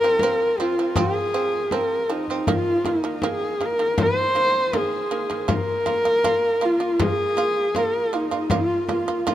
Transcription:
0.00 0.18 F3 medium
0.00 0.62 A#4 loud
0.00 frame drum soft
0.04 0.18 C4 medium
0.19 0.52 F3 medium
0.19 0.52 C4 medium
0.19 frame drum medium
0.58 0.74 F3 medium
0.58 0.74 C4 medium
0.58 1.00 F4 medium
0.58 frame drum soft
0.79 0.93 F3 medium
0.79 0.93 C4 medium
0.96 1.26 F3 medium
0.96 1.27 C4 loud
0.96 1.75 G#4 loud
0.96 frame drum medium
1.34 1.64 F3 medium
1.34 1.64 C4 medium
1.71 2.02 F3 medium
1.71 2.02 C4 medium
1.71 2.13 A#4 medium
1.71 frame drum medium
2.09 2.24 F3 medium
2.09 2.25 C4 medium
2.09 2.54 D#4 medium
2.28 2.44 F3 medium
2.28 2.44 C4 medium
2.28 frame drum soft
2.47 2.77 D#3 medium
2.47 2.78 A#3 medium
2.47 frame drum medium
2.53 2.89 F4 loud
2.85 3.00 D#3 medium
2.85 3.00 A#3 medium
2.85 3.29 D#4 medium
2.85 frame drum soft
3.02 3.19 D#3 medium
3.02 3.19 A#3 medium
3.02 frame drum soft
3.22 3.53 D#3 medium
3.22 3.53 A#3 loud
3.22 frame drum medium
3.27 3.67 G#4 medium
3.60 3.75 D#3 medium
3.60 3.76 A#3 medium
3.60 frame drum soft
3.65 4.00 A#4 medium
3.79 3.94 D#3 medium
3.79 3.94 A#3 medium
3.98 4.28 D#3 medium
3.98 4.28 A#3 medium
3.98 frame drum medium
4.02 4.79 C5 loud
4.35 4.66 D#3 medium
4.35 4.65 A#3 medium
4.73 5.03 D#3 medium
4.73 5.04 A#3 medium
4.73 frame drum medium
4.78 5.51 G#4 medium
5.11 5.26 D#3 medium
5.11 5.26 A#3 medium
5.30 5.45 D#3 medium
5.30 5.45 A#3 medium
5.30 frame drum soft
5.48 5.79 A#3 medium
5.48 5.79 F4 medium
5.48 frame drum medium
5.54 6.67 A#4 loud
5.86 6.01 A#3 medium
5.86 6.01 F4 medium
5.86 frame drum soft
6.05 6.20 A#3 medium
6.05 6.20 F4 medium
6.05 frame drum soft
6.24 6.54 A#3 medium
6.24 6.54 F4 medium
6.24 frame drum medium
6.61 6.77 A#3 medium
6.61 6.77 F4 medium
6.65 7.03 F4 medium
6.80 6.95 A#3 medium
6.80 6.96 F4 medium
6.99 7.30 A#3 medium
6.99 7.30 F4 medium
6.99 7.79 G#4 loud
6.99 frame drum medium
7.37 7.67 A#3 medium
7.37 7.68 F4 medium
7.75 8.06 A#3 medium
7.75 8.06 F4 medium
7.75 8.17 A#4 medium
7.75 frame drum medium
8.13 8.28 A#3 medium
8.13 8.55 D#4 medium
8.13 8.28 F4 medium
8.31 8.47 A#3 medium
8.31 8.47 F4 medium
8.31 frame drum soft
8.50 8.81 A#3 medium
8.50 8.81 F4 medium
8.50 8.90 F4 medium
8.50 frame drum medium
8.89 9.04 A#3 medium
8.89 9.04 F4 medium
8.89 9.17 F4 medium
8.89 frame drum soft
9.08 9.23 A#3 medium
9.08 9.23 F4 medium
9.08 frame drum soft
9.17 9.29 F4 medium
9.27 9.34 A#3 loud
9.27 9.34 D#4 medium
9.27 9.34 F4 medium
9.27 frame drum medium

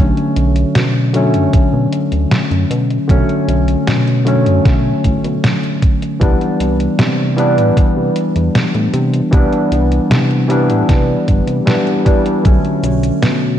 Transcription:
0.00 0.12 B1 loud
0.00 1.09 D3 medium
0.00 1.10 F#3 medium
0.00 1.10 A3 medium
0.00 1.11 C#4 loud
0.17 closed hi-hat soft
0.36 0.64 B1 medium
0.36 closed hi-hat medium
0.56 closed hi-hat medium
0.75 1.36 B2 loud
0.75 snare loud
0.75 closed hi-hat medium
1.13 3.04 D3 medium
1.13 3.05 F#3 medium
1.13 3.05 A3 medium
1.13 3.06 C#4 loud
1.13 closed hi-hat medium
1.34 1.48 F#2 medium
1.34 closed hi-hat medium
1.53 1.69 B2 soft
1.53 kick loud
1.53 closed hi-hat medium
1.73 1.87 B2 medium
1.93 closed hi-hat medium
2.12 2.26 D2 medium
2.12 closed hi-hat medium
2.31 snare loud
2.31 closed hi-hat medium
2.51 2.65 F#2 medium
2.51 closed hi-hat soft
2.71 2.98 B2 loud
2.71 closed hi-hat medium
2.90 closed hi-hat medium
3.08 3.23 B1 loud
3.08 4.21 D3 loud
3.08 4.21 F#3 medium
3.08 4.22 A3 medium
3.08 4.22 C#4 loud
3.08 kick loud
3.08 closed hi-hat medium
3.29 closed hi-hat soft
3.48 3.76 B1 medium
3.48 closed hi-hat medium
3.68 closed hi-hat medium
3.87 4.48 B2 loud
3.87 snare loud
3.87 closed hi-hat medium
4.08 closed hi-hat soft
4.25 6.16 D3 medium
4.25 6.16 F#3 medium
4.25 6.17 A3 medium
4.25 6.17 C#4 loud
4.25 closed hi-hat medium
4.46 4.60 F#2 medium
4.46 closed hi-hat medium
4.65 4.93 B1 medium
4.65 kick loud
4.65 snare medium
4.65 closed hi-hat medium
5.04 5.18 A1 loud
5.04 kick medium
5.04 closed hi-hat medium
5.24 5.38 B2 medium
5.24 closed hi-hat medium
5.44 snare loud
5.44 closed hi-hat medium
5.63 closed hi-hat soft
5.82 kick loud
5.82 closed hi-hat medium
6.02 closed hi-hat medium
6.20 6.35 C2 loud
6.20 7.33 E3 medium
6.20 7.33 G3 medium
6.20 7.34 B3 medium
6.20 7.34 D4 loud
6.20 kick loud
6.20 closed hi-hat medium
6.41 closed hi-hat soft
6.60 6.88 C2 medium
6.60 closed hi-hat medium
6.80 closed hi-hat medium
6.99 7.59 C3 loud
6.99 snare loud
6.99 closed hi-hat medium
7.36 9.28 E3 loud
7.36 9.28 G3 medium
7.36 9.28 B3 medium
7.36 9.29 D4 loud
7.36 closed hi-hat medium
7.57 7.71 A2 medium
7.57 closed hi-hat medium
7.77 7.93 C3 soft
7.77 kick loud
7.77 closed hi-hat medium
7.97 8.10 C3 medium
8.16 closed hi-hat medium
8.36 8.49 E2 medium
8.36 closed hi-hat medium
8.55 snare loud
8.55 closed hi-hat medium
8.75 8.88 A2 medium
8.75 closed hi-hat soft
8.94 9.21 C3 loud
8.94 closed hi-hat medium
9.14 closed hi-hat medium
9.31 9.47 C2 loud
9.31 10.45 E3 loud
9.31 10.45 G3 medium
9.31 10.45 B3 medium
9.31 10.46 D4 loud
9.31 kick loud
9.31 closed hi-hat medium
9.53 closed hi-hat soft
9.72 9.99 C2 medium
9.72 closed hi-hat medium
9.92 closed hi-hat medium
10.10 10.71 C3 loud
10.10 snare loud
10.10 closed hi-hat medium
10.31 closed hi-hat soft
10.48 11.62 E3 medium
10.48 11.62 G3 medium
10.48 11.63 B3 medium
10.48 11.64 D4 loud
10.48 closed hi-hat medium
10.69 10.83 A2 medium
10.69 closed hi-hat medium
10.89 11.16 C2 medium
10.89 kick loud
10.89 snare medium
10.89 closed hi-hat medium
11.28 11.42 G1 loud
11.28 kick medium
11.28 closed hi-hat medium
11.47 11.61 C3 medium
11.47 closed hi-hat medium
11.66 12.01 E3 medium
11.66 12.01 G3 medium
11.66 12.01 B3 medium
11.66 12.01 D4 medium
11.66 snare loud
11.66 closed hi-hat medium
11.87 closed hi-hat soft
12.05 12.40 E3 medium
12.05 12.40 G3 medium
12.05 12.40 B3 medium
12.05 12.41 D4 medium
12.05 kick loud
12.05 closed hi-hat medium
12.26 closed hi-hat medium
12.43 12.59 B1 loud
12.43 13.56 D3 medium
12.43 13.57 F#3 medium
12.43 13.57 A3 medium
12.43 13.58 C#4 loud
12.43 kick loud
12.43 closed hi-hat medium
12.43 cabasa soft
12.64 closed hi-hat soft
12.83 13.11 B1 medium
12.83 closed hi-hat medium
12.83 cabasa medium
13.03 closed hi-hat soft
13.03 cabasa soft
13.22 13.59 B2 loud
13.22 snare loud
13.22 closed hi-hat medium
13.22 cabasa soft

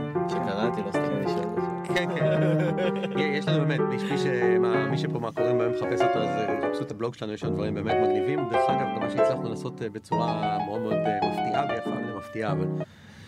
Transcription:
0.15 0.28 F3 medium
0.15 0.28 F4 medium
0.15 0.28 G4 medium
0.31 0.57 F3 medium
0.31 0.57 F4 medium
0.31 0.57 G4 medium
0.63 0.88 F3 medium
0.63 0.89 F4 medium
0.63 0.89 G4 medium
0.94 1.20 D3 medium
0.94 1.20 D4 medium
0.94 1.20 D5 medium
1.25 1.51 F3 medium
1.25 1.51 F4 medium
1.25 1.52 G#4 medium
1.56 1.83 F3 medium
1.56 1.83 F4 medium
1.56 1.83 G4 medium
1.89 2.15 F3 medium
1.89 2.15 F4 medium
1.89 2.15 G4 medium
2.20 2.33 D#3 medium
2.20 2.33 D#4 medium
2.20 2.33 D#5 medium
2.36 2.62 D#3 medium
2.36 2.62 D#4 medium
2.36 2.62 D#5 medium
2.67 2.80 G3 medium
2.67 2.81 G4 medium
2.67 2.81 A#4 medium
2.84 3.10 G3 medium
2.84 3.10 G4 medium
2.84 3.10 A#4 medium
3.15 3.41 G3 medium
3.15 3.41 G4 medium
3.15 3.41 A#4 medium
3.47 3.73 D#3 medium
3.47 3.73 D#4 medium
3.47 3.73 D#5 medium
3.78 4.04 G3 medium
3.78 4.05 G4 medium
3.78 4.05 A4 medium
4.10 4.36 F#3 medium
4.10 4.36 F#4 medium
4.10 4.37 G#4 medium
4.41 4.68 F#3 medium
4.41 4.68 F#4 medium
4.41 4.68 G#4 medium
4.73 4.86 C#3 medium
4.73 4.87 C#4 medium
4.73 4.87 C#5 medium
4.89 5.10 D#3 medium
4.89 5.11 F#3 medium
4.89 5.11 C#4 medium
5.37 5.81 D#4 medium
5.37 5.81 F#4 medium
5.37 5.81 A#4 medium
5.37 5.81 D#5 medium
5.84 6.00 C#4 medium
5.84 6.00 F#4 medium
5.84 6.00 A#4 medium
5.84 5.99 C#5 medium
6.00 6.44 F4 medium
6.00 6.44 C#5 medium
6.00 6.44 D5 medium
6.00 6.44 F5 loud
6.15 6.36 C#3 medium
6.15 6.37 F3 medium
6.15 6.37 B3 medium
6.48 6.63 C#4 medium
6.48 6.63 F4 medium
6.48 6.62 G#4 medium
6.48 6.63 C#5 medium
6.63 6.79 D4 medium
6.63 6.79 G#4 medium
6.63 6.78 B4 medium
6.63 6.78 D5 medium
7.42 7.87 F#2 medium
7.42 7.87 D#3 medium
7.42 7.88 A#3 medium
7.89 8.34 F#4 medium
7.89 8.34 C#5 medium
7.89 8.34 D#5 medium
7.89 8.34 F#5 loud
8.38 8.53 F4 medium
8.38 8.53 F5 medium
8.54 8.98 G4 medium
8.54 8.98 C5 medium
8.54 8.98 E5 medium
8.54 8.98 G5 loud
8.69 9.14 A2 medium
8.69 9.14 G3 medium
8.69 9.15 C4 medium
9.01 9.17 D4 medium
9.01 9.16 D5 medium
9.18 9.27 E4 medium
9.18 9.27 A4 medium
9.18 9.27 C5 medium
9.18 9.27 E5 loud
9.33 9.78 D3 medium
9.33 9.78 F#3 soft
9.33 9.78 C4 medium
10.11 10.57 E3 medium
10.11 10.57 G#3 soft
10.11 10.57 D#4 medium
10.11 10.27 A#5 loud
10.28 10.43 G#5 loud
10.43 10.58 F#5 medium
10.60 10.75 G#5 medium
10.75 10.90 B4 medium
10.90 11.05 E3 soft
10.90 11.05 G#3 soft
10.90 11.05 D#4 medium
10.90 11.06 D#5 medium
11.05 11.21 F#5 medium
11.21 11.67 F3 medium
11.21 11.67 G#3 medium
11.21 11.67 D#4 medium
11.21 11.38 G#5 loud
11.38 11.53 F#5 medium
11.54 11.69 F5 medium
11.69 12.45 D5 medium
11.85 12.06 A#2 medium
11.85 12.07 G#3 medium
11.85 12.07 D4 medium
12.48 12.85 D#3 medium
12.48 12.85 F#3 medium
12.48 12.85 C#4 medium
12.80 12.85 D#5 medium

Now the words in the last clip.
שקראתי, לא סתם כן. אני שואל את השאלה. כן כן יש לנו באמת מי, מי, שמה, מי שפה מהקוראים באמת מחפש אותו אז אה, חפשו את הבלוג שלנו יש שם דברים באמת מגניבים דרך אגב גם מה שהצלחנו לעשות אה, בצורה מאוד מאוד אה, מפתיעה ויפה לא יודע מפתיעה אבל